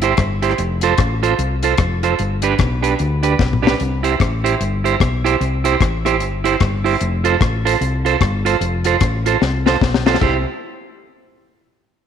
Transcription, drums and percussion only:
0.02 closed hi-hat medium
0.17 kick loud
0.17 cross-stick loud
0.17 closed hi-hat medium
0.43 closed hi-hat medium
0.50 cross-stick medium
0.58 closed hi-hat medium
0.81 closed hi-hat medium
0.98 kick loud
0.98 cross-stick loud
0.98 closed hi-hat medium
1.23 closed hi-hat medium
1.39 closed hi-hat medium
1.63 closed hi-hat medium
1.78 kick loud
1.78 cross-stick loud
1.78 closed hi-hat medium
2.03 closed hi-hat medium
2.19 closed hi-hat medium
2.42 closed hi-hat loud
2.59 kick loud
2.59 cross-stick loud
2.59 closed hi-hat medium
2.84 closed hi-hat loud
2.99 closed hi-hat medium
3.23 closed hi-hat medium
3.39 kick loud
3.39 snare medium
3.53 mid tom medium
3.67 snare loud
3.80 closed hi-hat medium
4.04 closed hi-hat medium
4.20 kick loud
4.20 cross-stick loud
4.20 closed hi-hat medium
4.46 closed hi-hat loud
4.61 closed hi-hat medium
4.86 closed hi-hat medium
5.00 kick loud
5.00 cross-stick loud
5.00 closed hi-hat medium
5.26 closed hi-hat medium
5.41 closed hi-hat medium
5.65 closed hi-hat loud
5.81 kick loud
5.81 cross-stick loud
5.81 closed hi-hat medium
6.06 cross-stick medium
6.06 closed hi-hat medium
6.20 closed hi-hat medium
6.45 closed hi-hat medium
6.60 kick loud
6.60 cross-stick loud
6.60 closed hi-hat medium
6.86 open hi-hat soft
7.01 closed hi-hat medium
7.25 closed hi-hat loud
7.41 kick loud
7.41 cross-stick loud
7.41 closed hi-hat medium
7.67 closed hi-hat loud
7.81 closed hi-hat medium
8.06 closed hi-hat medium
8.21 kick loud
8.21 cross-stick loud
8.21 closed hi-hat medium
8.46 closed hi-hat medium
8.61 closed hi-hat medium
8.84 closed hi-hat medium
9.00 kick loud
9.00 cross-stick loud
9.00 closed hi-hat medium
9.26 closed hi-hat medium
9.42 snare medium
9.66 snare medium
9.81 kick loud
9.81 snare medium
9.94 snare medium
10.06 snare loud
10.14 snare medium
10.21 kick loud
10.21 crash medium

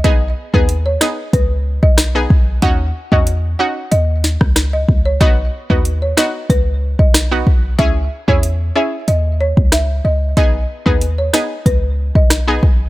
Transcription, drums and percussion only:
0.04 kick loud
0.04 closed hi-hat medium
0.54 kick loud
0.69 closed hi-hat medium
1.01 cross-stick medium
1.01 snare loud
1.33 kick medium
1.33 closed hi-hat medium
1.83 kick loud
1.98 cross-stick loud
1.98 snare loud
1.98 closed hi-hat medium
2.30 kick loud
2.62 kick loud
2.62 closed hi-hat medium
3.12 kick medium
3.27 closed hi-hat medium
3.92 closed hi-hat medium
4.24 snare medium
4.41 kick loud
4.41 cross-stick medium
4.56 cross-stick loud
4.56 snare loud
4.56 closed hi-hat medium
4.89 kick loud
5.21 kick loud
5.21 closed hi-hat medium
5.70 kick loud
5.85 closed hi-hat medium
6.17 cross-stick medium
6.17 snare loud
6.50 kick medium
6.50 closed hi-hat medium
6.99 kick loud
7.14 cross-stick loud
7.14 snare loud
7.14 closed hi-hat medium
7.47 kick loud
7.79 kick loud
7.79 closed hi-hat medium
8.28 kick medium
8.43 closed hi-hat medium
9.08 closed hi-hat medium
9.57 kick loud
9.72 cross-stick loud
9.72 snare loud
9.72 closed hi-hat medium
10.37 kick loud
10.37 closed hi-hat medium
10.86 kick medium
11.01 closed hi-hat medium
11.33 cross-stick medium
11.33 snare loud
11.66 kick medium
11.66 closed hi-hat medium
12.15 kick loud
12.30 cross-stick loud
12.30 snare loud
12.30 closed hi-hat medium
12.63 kick loud

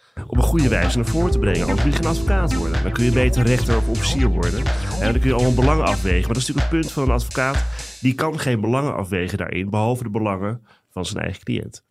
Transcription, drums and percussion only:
0.35 kick loud
0.59 open hi-hat loud
0.83 kick loud
0.83 clap loud
1.07 open hi-hat loud
1.31 kick loud
1.55 open hi-hat loud
1.79 kick loud
1.79 clap loud
2.03 open hi-hat loud
2.27 kick loud
2.51 open hi-hat loud
2.75 kick loud
2.75 clap loud
2.99 open hi-hat loud
3.23 kick loud
3.47 open hi-hat loud
3.71 kick loud
3.71 clap loud
3.71 open hi-hat medium
3.95 open hi-hat loud
4.19 kick loud
4.43 open hi-hat loud
4.67 kick loud
4.67 clap loud
4.91 open hi-hat loud
5.15 kick loud
5.39 open hi-hat loud
5.63 kick loud
5.63 clap loud
5.87 open hi-hat loud
6.11 kick loud
6.35 open hi-hat loud
6.59 kick loud
6.59 clap loud
6.83 open hi-hat loud
7.07 kick loud
7.31 open hi-hat loud
7.55 kick loud
7.55 clap loud
7.55 open hi-hat medium
7.79 open hi-hat loud

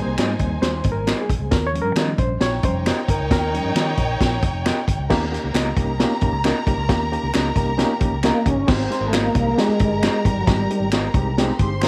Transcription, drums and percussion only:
0.18 finger snap loud
0.18 snare loud
0.18 closed hi-hat loud
0.39 kick medium
0.39 closed hi-hat medium
0.62 snare loud
0.62 closed hi-hat medium
0.73 snare soft
0.84 kick loud
0.84 closed hi-hat medium
1.07 finger snap loud
1.07 snare loud
1.07 closed hi-hat medium
1.29 kick loud
1.29 closed hi-hat medium
1.51 kick loud
1.51 snare loud
1.51 closed hi-hat loud
1.75 closed hi-hat medium
1.96 finger snap loud
1.96 snare loud
1.96 closed hi-hat medium
2.18 kick medium
2.18 closed hi-hat medium
2.41 snare loud
2.41 closed hi-hat medium
2.53 snare soft
2.63 kick loud
2.63 closed hi-hat medium
2.86 finger snap loud
2.86 snare loud
2.86 closed hi-hat medium
3.08 kick medium
3.08 closed hi-hat medium
3.31 kick loud
3.31 snare loud
3.31 closed hi-hat loud
3.54 closed hi-hat medium
3.75 finger snap loud
3.75 snare loud
3.75 closed hi-hat loud
3.97 kick medium
3.97 closed hi-hat medium
4.21 kick loud
4.21 snare loud
4.21 closed hi-hat medium
4.32 snare soft
4.42 kick loud
4.42 closed hi-hat medium
4.66 finger snap loud
4.66 snare loud
4.66 closed hi-hat medium
4.88 kick medium
4.88 closed hi-hat medium
5.10 kick loud
5.10 snare loud
5.10 crash loud
5.34 closed hi-hat medium
5.54 finger snap loud
5.54 snare loud
5.54 closed hi-hat loud
5.77 kick medium
5.77 closed hi-hat medium
6.00 snare loud
6.00 closed hi-hat medium
6.11 snare soft
6.21 kick loud
6.21 closed hi-hat medium
6.44 finger snap loud
6.44 snare loud
6.44 closed hi-hat medium
6.67 kick loud
6.67 closed hi-hat medium
6.89 kick loud
6.89 snare loud
6.89 closed hi-hat loud
7.13 closed hi-hat medium
7.34 finger snap loud
7.34 snare loud
7.34 closed hi-hat loud
7.56 kick loud
7.56 closed hi-hat medium
7.79 snare loud
7.79 closed hi-hat medium
8.00 kick loud
8.00 closed hi-hat medium
8.23 finger snap loud
8.23 snare loud
8.23 closed hi-hat loud
8.46 kick medium
8.46 closed hi-hat medium
8.68 kick loud
8.68 snare loud
8.68 crash loud
8.92 closed hi-hat medium
9.13 finger snap loud
9.13 snare loud
9.13 closed hi-hat loud
9.35 kick loud
9.35 closed hi-hat medium
9.58 snare loud
9.58 closed hi-hat medium
9.69 snare soft
9.79 kick loud
9.79 closed hi-hat medium
10.03 finger snap loud
10.03 snare loud
10.03 closed hi-hat medium
10.25 kick medium
10.25 closed hi-hat medium
10.47 kick loud
10.47 snare loud
10.47 closed hi-hat loud
10.71 closed hi-hat medium
10.92 finger snap loud
10.92 snare loud
10.92 closed hi-hat medium
11.14 kick loud
11.14 closed hi-hat medium
11.38 snare loud
11.38 closed hi-hat loud
11.48 snare soft
11.59 kick medium
11.59 closed hi-hat medium
11.82 finger snap loud
11.82 snare loud
11.82 closed hi-hat loud

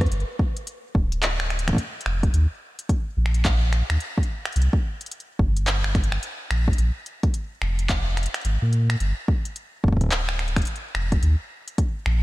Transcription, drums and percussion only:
0.01 kick loud
0.01 cross-stick medium
0.01 closed hi-hat soft
0.06 closed hi-hat soft
0.12 closed hi-hat medium
0.20 closed hi-hat soft
0.39 kick loud
0.57 closed hi-hat medium
0.67 closed hi-hat medium
0.95 kick loud
1.12 closed hi-hat medium
1.23 clap loud
1.23 closed hi-hat medium
1.40 finger snap medium
1.50 finger snap medium
1.50 closed hi-hat soft
1.59 closed hi-hat medium
1.68 finger snap medium
1.68 kick soft
1.68 kick medium
1.68 closed hi-hat medium
1.69 kick medium
1.73 kick medium
1.75 kick medium
1.76 kick medium
1.76 closed hi-hat medium
2.01 closed hi-hat soft
2.06 finger snap medium
2.23 kick loud
2.23 closed hi-hat medium
2.34 closed hi-hat medium
2.79 closed hi-hat medium
2.89 kick loud
2.89 closed hi-hat medium
3.26 finger snap medium
3.34 closed hi-hat soft
3.45 kick loud
3.45 clap loud
3.45 closed hi-hat medium
3.73 finger snap soft
3.73 closed hi-hat soft
3.90 finger snap medium
3.90 closed hi-hat medium
4.00 closed hi-hat medium
4.18 kick loud
4.23 closed hi-hat soft
4.46 finger snap medium
4.46 closed hi-hat soft
4.53 closed hi-hat soft
4.56 closed hi-hat medium
4.62 closed hi-hat soft
4.73 kick loud
5.01 closed hi-hat soft
5.06 closed hi-hat soft
5.12 closed hi-hat medium
5.20 closed hi-hat soft
5.39 kick loud
5.57 closed hi-hat soft
5.67 clap loud
5.67 closed hi-hat medium
5.84 finger snap medium
5.95 finger snap soft
5.95 kick loud
5.95 closed hi-hat soft
6.04 closed hi-hat medium
6.12 finger snap medium
6.23 closed hi-hat medium
6.51 finger snap medium
6.51 closed hi-hat soft
6.68 kick loud
6.73 closed hi-hat medium
6.78 closed hi-hat medium
7.06 closed hi-hat soft
7.23 kick loud
7.23 closed hi-hat medium
7.34 closed hi-hat medium
7.62 finger snap medium
7.79 closed hi-hat soft
7.89 kick loud
7.89 clap loud
7.89 closed hi-hat medium
8.17 finger snap soft
8.17 closed hi-hat soft
8.23 closed hi-hat soft
8.26 closed hi-hat medium
8.26 closed hi-hat soft
8.34 finger snap medium
8.34 closed hi-hat medium
8.34 closed hi-hat soft
8.41 closed hi-hat soft
8.45 closed hi-hat medium
8.73 closed hi-hat soft
8.90 finger snap medium
8.90 closed hi-hat medium
9.00 closed hi-hat medium
9.28 kick loud
9.45 closed hi-hat medium
9.56 closed hi-hat medium
9.84 kick loud
9.88 kick medium
9.92 kick medium
9.97 kick medium
10.01 kick medium
10.01 closed hi-hat soft
10.04 kick soft
10.06 kick soft
10.09 kick soft
10.09 clap loud
10.09 closed hi-hat medium
10.29 finger snap medium
10.39 finger snap soft
10.39 closed hi-hat soft
10.48 closed hi-hat soft
10.56 finger snap medium
10.56 kick loud
10.56 closed hi-hat soft
10.58 closed hi-hat soft
10.62 closed hi-hat soft
10.65 closed hi-hat soft
10.67 closed hi-hat medium
10.76 closed hi-hat soft
10.95 finger snap medium
10.95 closed hi-hat soft
11.12 kick loud
11.12 closed hi-hat medium
11.23 closed hi-hat medium
11.68 closed hi-hat soft
11.78 kick medium
11.78 closed hi-hat medium
12.06 finger snap medium

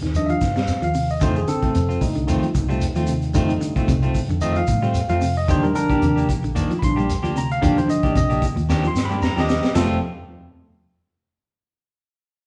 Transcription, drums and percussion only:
0.03 snare soft
0.03 closed hi-hat soft
0.03 shekere soft
0.14 closed hi-hat medium
0.14 shekere medium
0.29 closed hi-hat soft
0.29 shekere soft
0.41 kick medium
0.41 snare soft
0.41 closed hi-hat soft
0.41 shekere medium
0.56 snare medium
0.56 shekere soft
0.68 snare soft
0.68 closed hi-hat medium
0.68 shekere medium
0.82 closed hi-hat soft
0.82 shekere soft
0.94 open hi-hat medium
0.94 shekere medium
1.09 shekere soft
1.21 kick medium
1.21 closed hi-hat medium
1.21 shekere loud
1.36 shekere soft
1.48 closed hi-hat soft
1.48 shekere medium
1.63 kick medium
1.63 closed hi-hat soft
1.63 shekere soft
1.75 closed hi-hat medium
1.75 shekere medium
1.90 shekere soft
2.01 kick medium
2.01 open hi-hat medium
2.01 shekere medium
2.16 closed hi-hat soft
2.16 shekere soft
2.28 closed hi-hat medium
2.28 shekere medium
2.43 closed hi-hat soft
2.43 shekere soft
2.55 kick medium
2.55 closed hi-hat medium
2.55 shekere medium
2.70 shekere soft
2.81 closed hi-hat medium
2.81 shekere medium
2.95 closed hi-hat soft
2.95 shekere soft
3.07 closed hi-hat medium
3.07 shekere medium
3.22 closed hi-hat soft
3.22 shekere soft
3.34 kick medium
3.34 closed hi-hat medium
3.34 shekere loud
3.49 closed hi-hat soft
3.49 shekere soft
3.62 closed hi-hat medium
3.62 shekere medium
3.76 kick medium
3.76 closed hi-hat soft
3.76 shekere soft
3.88 kick medium
3.88 closed hi-hat medium
3.88 shekere medium
4.02 closed hi-hat soft
4.02 shekere soft
4.15 kick medium
4.15 open hi-hat medium
4.15 shekere medium
4.29 closed hi-hat soft
4.29 shekere soft
4.41 closed hi-hat medium
4.41 shekere medium
4.56 closed hi-hat soft
4.56 shekere soft
4.67 kick medium
4.67 closed hi-hat soft
4.67 shekere medium
4.83 shekere soft
4.94 closed hi-hat medium
4.94 shekere medium
5.09 closed hi-hat soft
5.09 shekere soft
5.22 open hi-hat medium
5.22 shekere medium
5.36 shekere soft
5.48 kick medium
5.48 closed hi-hat medium
5.48 shekere loud
5.64 shekere soft
5.75 closed hi-hat medium
5.75 shekere medium
5.90 kick medium
5.90 closed hi-hat soft
5.90 shekere soft
6.02 closed hi-hat medium
6.02 shekere medium
6.18 shekere soft
6.29 kick medium
6.29 closed hi-hat medium
6.29 shekere medium
6.44 closed hi-hat soft
6.44 shekere soft
6.56 closed hi-hat medium
6.56 shekere medium
6.71 closed hi-hat soft
6.71 shekere soft
6.82 kick medium
6.82 closed hi-hat medium
6.82 shekere medium
6.98 shekere soft
7.10 closed hi-hat medium
7.10 shekere medium
7.24 closed hi-hat soft
7.24 shekere soft
7.36 closed hi-hat medium
7.36 shekere medium
7.51 closed hi-hat soft
7.51 shekere soft
7.63 kick medium
7.63 closed hi-hat medium
7.63 shekere loud
7.78 closed hi-hat soft
7.78 shekere soft
7.90 closed hi-hat medium
7.90 shekere medium
8.03 kick medium
8.03 closed hi-hat soft
8.03 shekere soft
8.15 kick medium
8.15 closed hi-hat medium
8.15 shekere medium
8.30 closed hi-hat soft
8.30 shekere soft
8.42 kick medium
8.42 closed hi-hat medium
8.42 shekere medium
8.57 closed hi-hat soft
8.57 shekere soft
8.70 snare soft
8.70 shekere medium
8.84 shekere soft
8.96 snare medium
8.96 shekere medium
9.10 shekere soft
9.22 snare medium
9.22 shekere medium
9.37 snare medium
9.37 shekere soft
9.49 snare medium
9.49 shekere medium
9.64 snare medium
9.64 shekere soft
9.75 snare medium
9.75 floor tom medium
9.75 ride bell medium
9.75 shekere loud

